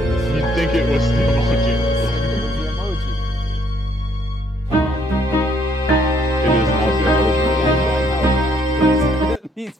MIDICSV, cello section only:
0, 0, Header, 1, 2, 480
1, 0, Start_track
1, 0, Tempo, 779221
1, 29, Time_signature, 3, 2, 24, 8
1, 5763, End_track
2, 0, Start_track
2, 0, Title_t, "Cello section"
2, 0, Program_c, 0, 48
2, 30, Note_on_c, 0, 46, 45
2, 1445, Note_off_c, 0, 46, 0
2, 2906, Note_on_c, 0, 36, 44
2, 2954, Note_off_c, 0, 36, 0
2, 3146, Note_on_c, 0, 36, 32
2, 3194, Note_off_c, 0, 36, 0
2, 3265, Note_on_c, 0, 36, 44
2, 3314, Note_off_c, 0, 36, 0
2, 3626, Note_on_c, 0, 36, 43
2, 3675, Note_off_c, 0, 36, 0
2, 3986, Note_on_c, 0, 36, 51
2, 4035, Note_off_c, 0, 36, 0
2, 4104, Note_on_c, 0, 36, 33
2, 4153, Note_off_c, 0, 36, 0
2, 4227, Note_on_c, 0, 36, 31
2, 4275, Note_off_c, 0, 36, 0
2, 4348, Note_on_c, 0, 36, 49
2, 4396, Note_off_c, 0, 36, 0
2, 4586, Note_on_c, 0, 36, 34
2, 4635, Note_off_c, 0, 36, 0
2, 4705, Note_on_c, 0, 36, 53
2, 4754, Note_off_c, 0, 36, 0
2, 5066, Note_on_c, 0, 36, 56
2, 5115, Note_off_c, 0, 36, 0
2, 5426, Note_on_c, 0, 36, 55
2, 5474, Note_off_c, 0, 36, 0
2, 5548, Note_on_c, 0, 36, 41
2, 5597, Note_off_c, 0, 36, 0
2, 5667, Note_on_c, 0, 36, 43
2, 5715, Note_off_c, 0, 36, 0
2, 5763, End_track
0, 0, End_of_file